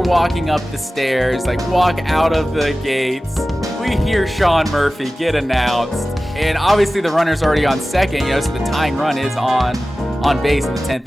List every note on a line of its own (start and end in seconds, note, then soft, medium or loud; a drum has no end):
0.05 0.79 F#3 medium
0.05 0.79 A#3 medium
0.05 0.79 C#4 medium
0.05 0.79 F4 medium
0.05 0.12 A4 medium
0.05 kick loud
0.05 closed hi-hat medium
0.12 0.82 A#4 medium
0.18 closed hi-hat soft
0.30 0.56 F#1 medium
0.30 kick medium
0.30 closed hi-hat medium
0.43 closed hi-hat soft
0.56 0.78 G#1 medium
0.56 snare loud
0.69 closed hi-hat soft
0.81 closed hi-hat medium
0.95 snare soft
0.95 closed hi-hat soft
1.07 closed hi-hat medium
1.20 1.31 A#1 medium
1.20 closed hi-hat medium
1.32 1.51 F#3 medium
1.32 1.51 A#3 medium
1.32 1.51 C#4 medium
1.32 1.51 F4 medium
1.32 1.51 A#4 medium
1.32 closed hi-hat medium
1.45 1.57 F#1 medium
1.45 kick medium
1.45 closed hi-hat soft
1.57 1.79 A#1 medium
1.57 1.94 G#3 medium
1.57 1.95 A#3 medium
1.57 1.95 D4 medium
1.57 1.95 F4 medium
1.57 1.95 A#4 medium
1.57 snare loud
1.71 closed hi-hat soft
1.83 2.09 G1 medium
1.83 closed hi-hat medium
1.97 closed hi-hat soft
2.09 2.31 F#1 medium
2.09 2.15 F#3 medium
2.09 2.83 A#3 medium
2.09 2.83 C#4 medium
2.09 2.83 D#4 medium
2.09 2.83 A#4 medium
2.09 kick loud
2.09 closed hi-hat medium
2.15 2.86 G3 medium
2.22 closed hi-hat medium
2.34 2.56 F#1 medium
2.34 kick medium
2.34 snare soft
2.34 closed hi-hat medium
2.47 closed hi-hat medium
2.60 2.82 G1 medium
2.60 snare loud
2.72 closed hi-hat soft
2.85 closed hi-hat medium
2.99 closed hi-hat soft
3.11 closed hi-hat medium
3.24 3.35 G#1 medium
3.24 closed hi-hat soft
3.36 3.55 G3 medium
3.36 3.55 A#3 medium
3.36 3.55 C#4 medium
3.36 3.55 D#4 medium
3.36 3.56 A#4 medium
3.36 kick medium
3.36 closed hi-hat medium
3.49 3.60 F1 medium
3.49 kick medium
3.49 closed hi-hat soft
3.61 3.87 G3 medium
3.61 3.87 A#3 medium
3.61 3.87 C#4 medium
3.61 3.87 D#4 medium
3.61 3.88 A#4 medium
3.61 snare loud
3.75 closed hi-hat soft
3.87 4.31 F#1 medium
3.87 4.69 G#3 medium
3.87 4.69 B3 medium
3.87 4.69 D#4 medium
3.87 4.69 F#4 medium
3.87 4.70 B4 medium
3.87 kick medium
3.87 closed hi-hat medium
4.00 closed hi-hat soft
4.13 kick loud
4.13 closed hi-hat medium
4.26 closed hi-hat soft
4.38 4.60 F#1 medium
4.38 kick loud
4.38 snare soft
4.38 closed hi-hat medium
4.51 closed hi-hat soft
4.65 4.86 F#1 medium
4.65 snare loud
4.77 closed hi-hat soft
4.90 closed hi-hat medium
5.04 snare soft
5.04 closed hi-hat soft
5.16 closed hi-hat medium
5.28 5.39 G#1 medium
5.28 closed hi-hat medium
5.40 closed hi-hat medium
5.53 5.64 B1 medium
5.53 5.66 B4 soft
5.53 5.66 D#5 medium
5.53 kick medium
5.53 closed hi-hat soft
5.67 5.79 A#4 medium
5.67 5.79 C#5 medium
5.67 snare medium
5.79 6.04 G#4 soft
5.79 5.97 B4 medium
5.79 closed hi-hat soft
5.91 6.35 F#1 medium
5.91 6.73 G#3 medium
5.91 6.73 B3 medium
5.91 6.73 D4 medium
5.91 6.73 F#4 medium
5.91 5.98 A#4 medium
5.91 closed hi-hat medium
5.99 6.77 B4 medium
6.05 closed hi-hat medium
6.17 kick loud
6.17 closed hi-hat medium
6.30 closed hi-hat soft
6.42 6.64 F#1 medium
6.42 kick medium
6.42 closed hi-hat medium
6.55 closed hi-hat soft
6.68 6.90 F#1 medium
6.68 snare loud
6.80 closed hi-hat soft
6.93 closed hi-hat medium
7.06 snare soft
7.06 closed hi-hat soft
7.18 closed hi-hat medium
7.32 7.42 G#1 medium
7.32 closed hi-hat medium
7.43 7.62 G#3 medium
7.43 7.63 B3 medium
7.43 7.62 D4 medium
7.43 7.63 F#4 medium
7.43 7.63 B4 medium
7.43 kick medium
7.43 closed hi-hat medium
7.56 7.68 A#1 medium
7.56 kick medium
7.56 closed hi-hat soft
7.70 7.95 F#4 medium
7.70 7.94 A#4 medium
7.70 snare loud
7.83 closed hi-hat soft
7.94 8.16 B1 medium
7.94 8.08 G#4 soft
7.94 8.08 B4 medium
7.94 kick medium
7.94 closed hi-hat medium
8.07 8.33 B4 soft
8.07 8.33 D5 medium
8.07 closed hi-hat soft
8.19 8.42 A#1 medium
8.19 8.40 F3 loud
8.19 8.48 G#3 medium
8.19 8.48 A#3 medium
8.19 8.40 D#4 loud
8.19 8.48 D#4 medium
8.19 8.48 F4 medium
8.19 8.40 G#4 loud
8.19 8.49 A#4 medium
8.19 kick loud
8.19 crash medium
8.33 closed hi-hat medium
8.46 8.72 A#1 medium
8.46 kick loud
8.46 closed hi-hat medium
8.46 muted conga soft
8.58 8.69 A#2 medium
8.58 8.69 G#3 medium
8.58 9.33 G#3 medium
8.58 9.33 A#3 medium
8.58 8.65 C#4 medium
8.58 8.69 F4 medium
8.58 9.33 F4 medium
8.58 9.33 A#4 medium
8.58 closed hi-hat medium
8.66 9.36 D#4 medium
8.71 8.93 D#2 medium
8.71 snare loud
8.71 high conga medium
8.84 closed hi-hat soft
8.96 9.07 F3 medium
8.96 9.07 D#4 medium
8.96 9.07 G#4 medium
8.96 closed hi-hat medium
8.96 muted conga soft
8.96 low conga medium
9.10 snare soft
9.10 closed hi-hat soft
9.22 9.44 A#2 loud
9.22 9.33 F3 medium
9.22 9.33 D#4 medium
9.22 9.32 G#4 loud
9.22 closed hi-hat medium
9.22 muted conga soft
9.35 closed hi-hat medium
9.47 9.68 F3 loud
9.47 9.68 D#4 medium
9.47 9.68 G#4 medium
9.47 closed hi-hat medium
9.47 muted conga soft
9.60 9.71 A#1 medium
9.60 kick medium
9.60 closed hi-hat soft
9.73 9.95 C#2 medium
9.73 snare loud
9.73 high conga medium
9.87 closed hi-hat soft
9.98 10.24 C2 medium
9.98 10.17 G#3 medium
9.98 10.17 A#3 medium
9.98 10.17 D#4 medium
9.98 10.17 F4 medium
9.98 10.17 A#4 medium
9.98 closed hi-hat medium
10.10 closed hi-hat soft
10.10 high conga medium
10.23 10.46 B1 medium
10.23 10.44 D#3 loud
10.23 10.51 F#3 medium
10.23 10.52 B3 medium
10.23 10.44 C#4 medium
10.23 10.52 C#4 medium
10.23 10.52 D#4 medium
10.23 10.44 F#4 loud
10.23 10.52 A#4 medium
10.23 kick loud
10.23 closed hi-hat medium
10.37 closed hi-hat soft
10.49 10.71 B1 medium
10.49 kick medium
10.49 closed hi-hat medium
10.49 muted conga soft
10.61 10.72 A#2 medium
10.61 10.72 F#3 medium
10.61 10.94 F#3 medium
10.61 10.94 B3 medium
10.61 10.94 C#4 medium
10.61 10.72 D#4 medium
10.61 10.94 D#4 medium
10.61 10.94 A#4 medium
10.61 closed hi-hat medium
10.75 10.94 D#2 medium
10.75 snare loud
10.75 high conga medium
10.88 closed hi-hat medium